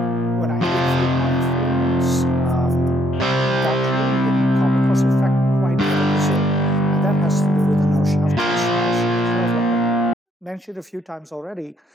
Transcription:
overdriven electric guitar
Already playing: A#2 F3 A#3
0.61 F2 C3 F3
3.20 C3 G3 C4
5.79 G2 D3 G3
8.37 A#2 F3 A#3

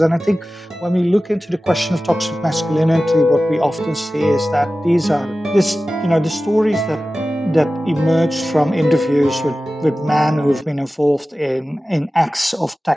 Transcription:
nylon-string guitar
Already playing: A2 A3 C#4 A4
0.20 C#5
0.70 E5
1.66 A2 D5
2.09 A3 C5
2.51 E3
2.94 A3 B4
3.36 E4
3.78 A3 A4
4.20 G#2 B4
4.62 D4
5.03 G#3
5.45 D4 D5
5.88 E4 F5
6.30 D4
6.73 A2 E5
7.14 C4 D5
7.58 E3
7.96 C4 C5
8.40 E4
8.81 C4 B4
9.23 C3 C5
9.66 A4
10.07 A3
10.49 C4

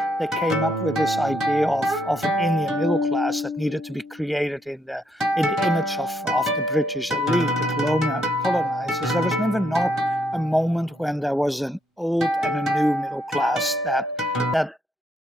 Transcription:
guzheng
Already playing: G3 G4 A4 B4
0.32 B4
0.50 A2 A4
0.96 G4
1.40 G4
1.82 A4
2.23 G3 G4
2.68 D4
5.20 G4
5.43 A4
5.57 G3
5.62 G4
6.27 B4
6.46 D5
7.11 B4
7.27 B2
7.33 B4
7.40 B4
7.48 B4
7.56 B4
7.62 B4
7.69 B4
7.79 B4
7.87 B4
8.01 A4
8.23 B4
8.44 G4
8.88 A4
9.03 B2
9.10 B4
9.22 B4
9.31 A4
9.75 G4
9.97 G4
12.21 G4
12.43 A4
12.66 G4
13.32 B4
13.56 D5
14.19 B4
14.35 B2
14.40 B4

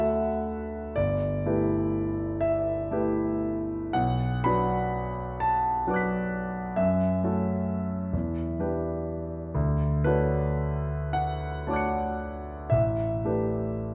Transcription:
grand piano
Already playing: A3 F#4 A4 B4 E5 F#5
0.96 G1 D5
1.46 A3 E4 G4 B4
2.41 E5
2.91 A3 E4 G4 B4
3.93 B1 F#5
4.44 F#3 D4 F#4 B4 B5
5.40 A5
5.87 F#3 D4 F#4 B4 F#5 D6
5.94 F#6 B6
6.76 F#2 E5
7.24 A3 C#4 F#4 A4
8.13 E2
8.59 G3 D4 G4 B4
9.55 D2
10.04 A3 D4 F#4 B4 C#5
11.13 F#5
11.67 A3 D4 F#4 C#5 A5 D6
11.73 F#6 C#7
12.70 A1 E5
13.25 A3 D4 G4 B4

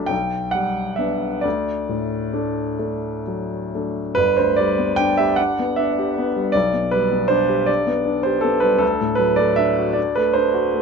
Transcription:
grand piano
Already playing: C2 F#3 A3 D4
0.06 B1 G5
0.51 G3 F#5
0.96 B3 D4 E5
1.41 D2 D5
1.89 A2
2.33 A3 D4
2.79 A3 D4
3.27 F#3
3.75 A3 D4
4.15 G1 B4
4.37 D2 C5
4.56 G3 D5
4.78 B3
4.96 D4 G5
5.17 G4 E5
5.36 D4 F#5
5.59 B3
5.76 D4 E5
5.99 G4
6.18 B3
6.36 G3
6.52 B1 D5
6.74 B2
6.91 G3 B4
7.11 B3
7.28 D4 C5
7.49 G4
7.66 D4 D5
7.87 B3
8.06 D4
8.23 G4 C5
8.41 B3 A4
8.60 G3 B4
8.78 D2 A4
9.01 A2
9.15 F#3 B4
9.36 A3 D5
9.56 D4 E5
9.78 F#4
9.93 D4 D5
10.15 A3 B4
10.33 D4 C5
10.54 F#4
10.74 A3

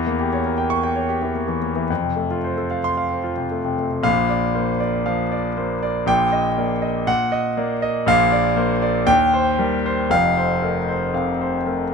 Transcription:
grand piano
Already playing: E2 E3
0.07 A#3
0.20 G4
0.33 C#5
0.46 A#4
0.58 G5
0.70 C#6
0.83 G5
0.96 C#5
1.09 G4
1.22 E3
1.35 A#3
1.48 E3
1.62 A#3
1.76 E3
1.90 F2
2.04 C3
2.16 A3
2.31 F4
2.44 C5
2.57 A4
2.71 F5
2.84 C6
2.97 F5
3.11 C5
3.24 F4
3.37 C3
3.52 A3
3.64 C3
3.78 A3
3.91 C3
4.03 A#1 A#2 F5
4.29 D5
4.55 A#3 C5
4.80 D5
5.06 F3 F5
5.32 D5
5.57 A#3 C5
5.83 D5
6.06 A#1 A#2 G5
6.32 D#5
6.58 A#3 D5
6.82 D#5
7.07 A#2 F#5
7.32 D#5
7.57 A#3 D5
7.82 D#5
8.06 A#1 A#2 F5
8.32 D5
8.56 A#3 C5
8.82 D5
9.07 D#2 G5
9.34 C5
9.59 G3 A#4
9.86 C5
10.10 F1 F2 F5
10.37 C5
10.62 A3 A#4
10.89 C5
11.14 C3 F5
11.41 C5
11.66 A3 A#4

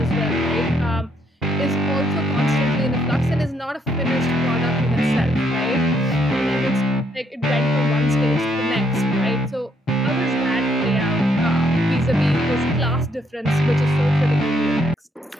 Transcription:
distorted electric guitar
Already playing: E2 B2
0.11 G2 D3
0.30 E2 B2 E3
0.67 E2 B2
1.42 G2 D3 G3
2.37 D3 A3 D4
2.75 E2 B2
2.93 E2 B2
3.12 E2 B2
3.87 E2 B2
4.05 E2 B2 E3
4.80 E2 B2
4.97 D3 A3
5.17 E2 B2
5.36 C3 G3 C4
5.74 E3 B3
5.93 C3 G3
6.12 D3 A3
6.31 C3 G3 C4
6.68 C3 G3
7.43 D3 A3 D4
8.36 A3 E4 A4
8.76 C3 G3
8.95 C3 G3
9.12 C3 G3
9.88 C3 G3
10.07 C3 G3 C4
10.81 C3 G3
11.00 A2 E3
11.20 C3 G3
11.37 E2 B2 E3
11.75 A2 E3
11.95 E2 B2
12.13 G2 D3
12.33 E2 B2 E3
12.70 E2 B2
13.46 G2 D3 G3
14.40 D3 A3 D4
14.78 E2 B2

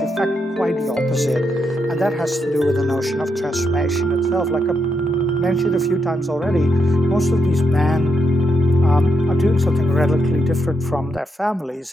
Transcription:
marimba
Already playing: F3 A3
0.00 D5
0.17 C4 G4
0.36 A3
0.56 C4 A4
0.76 A3
0.97 C3 C5
1.15 D4 A4
1.36 F4 A#4
1.43 A#4
1.50 A#4
1.57 G4 A#4
1.64 A#4
1.70 A#4
1.77 F4 A#4
1.84 A#4
1.91 A#4
1.97 D4 A#4
2.05 A#4
2.12 A#4
2.19 E4 A#4
2.25 A#4
2.32 A#4
2.42 D4 A4
2.62 G2 G4
2.68 G4
2.76 G4
2.83 B3 G4
2.90 G4
2.98 G4
3.05 A3 G4
3.13 G4
3.21 G4
3.28 B3 G4
3.35 G4
3.43 G4
3.53 F2 F4
3.59 F4
3.67 F4
3.74 D4 F4
3.81 F4
3.89 F4
3.96 F4
4.00 A3 F4
4.11 F4
4.19 F4
4.25 A#3 F4
4.32 F4
4.40 F4
4.47 A3 F4
4.54 F4
4.62 F4
4.69 C3 F4
4.76 F4
4.84 F4
4.92 D3 F4
4.99 F4
5.07 F4
5.14 C3 F4
5.21 F4
5.29 F4
5.37 F4
5.42 A3 F4
5.52 F4
5.59 F4
5.65 D4 F4
5.74 F4
5.81 F4
5.91 C3
6.16 D4
6.42 F2 C3 A3 C4 F4 G4
6.49 F2 C3 A3 C4 F4 G4
6.56 A3 C4 F4 G4
6.61 F2 C3 A3 G4
6.65 C4 F4
6.70 F2 C3 A3 F4 G4
6.76 C3 C4 F4 G4
6.80 F2 A3 G4
6.84 A3 C4 F4
6.90 C3 C4 G4
6.94 F2 A3 F4 G4
6.98 C3 C4
7.03 F2 C3 A3 F4 G4
7.10 A3 C4 F4 G4
7.15 F2 C3 F4 G4
7.19 A3 C4
7.24 F2 C3 A3 F4 G4
7.29 C3 C4 F4 G4
7.35 F2 A3 C4 F4 G4
7.42 C3 A3 C4 F4 G4
7.48 F2 A3 G4
7.52 C3 C4 F4
7.58 F2 C3 A3 C4 F4 G4
7.66 F2 A3 F4 G4
7.71 C3 A3 C4 F4 G4
7.78 F2 C3 C4 F4 G4
7.83 A3 G4
7.88 F2 C3 A3 C4 F4
7.93 F4 G4
7.97 F2 C3 A3 C4 G4
8.03 A3 C4 F4 G4
8.07 F2 C3 F4
8.13 C3 A3 C4 G4
8.17 F2 A3 F4 G4
8.23 C3 C4 F4
8.27 F2 A3 C4 G4
8.33 C3 A3 F4 G4
8.39 F2 C4 F4 G4
8.43 C3 A3 F4
8.49 F2 A3 C4 G4
8.53 C3 C4 F4 G4
8.60 F2 C3 A3 F4 G4
8.65 A3 C4 F4
8.69 F2 C3 G4
8.74 C3 A3 C4 F4 G4
8.79 F2 F4
8.83 C3 A3 C4 G4
8.89 F2 A3 F4 G4
8.93 C3 C4
8.98 F2 A3 F4 G4
9.02 C3 C4 F4 G4
9.07 F2 A3
9.11 C3 C4 F4 G4
9.16 F2 A3 C4 F4
9.20 C3 A3 G4
9.27 F2 C3 C4 F4 G4
9.32 A3 F4 G4
9.36 F2 C3 A3 C4
9.41 C4 F4 G4
9.47 F2 C3 A3 F4 G4
9.54 F2 C3 A3 C4 F4 G4
9.62 A3 C4 F4 G4
9.66 F2 C3 G4
9.70 A3 C4 F4
9.75 F2 C3 F4 G4
9.80 C3 A3 C4 F4 G4
9.86 F2 A3 G4
9.90 C3 C4 F4
9.95 F2 A3 F4 G4
9.99 C3 C4
10.04 F2 A3 C4 F4 G4
10.12 F2 C3 A3 F4 G4
10.17 C4 F4 G4
10.21 F2 C3 A3
10.26 C3 C4 F4 G4
10.30 F2 A3 F4
10.34 C4 G4
10.38 C3 A3 F4 G4

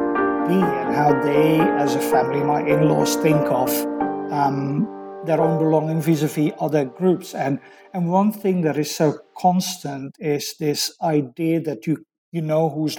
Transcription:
felt piano
Already playing: G2 A#3 D4 F4 G4
0.15 A#3 D4 G4
0.39 A#3 D4
0.62 F2 G#4
0.85 A#3 D4
1.09 A#3 D4 A#4
1.34 A#3 D4 C5
1.59 A#3 D4 G#4
1.87 A#3 D4
2.12 F2 A#4
2.41 A#3 D4
2.70 A#3 D4 C5
3.00 A#3 D4 A#4
3.31 A#3 D4 D5
3.66 A#3 D4
4.00 G2 D3 G5
5.38 A#4 D5
5.42 G5

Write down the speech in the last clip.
be and how they, as a family, my in-laws think of um, their own belonging vis-a-vis other groups. And and one thing that is so constant is this idea that you you know who's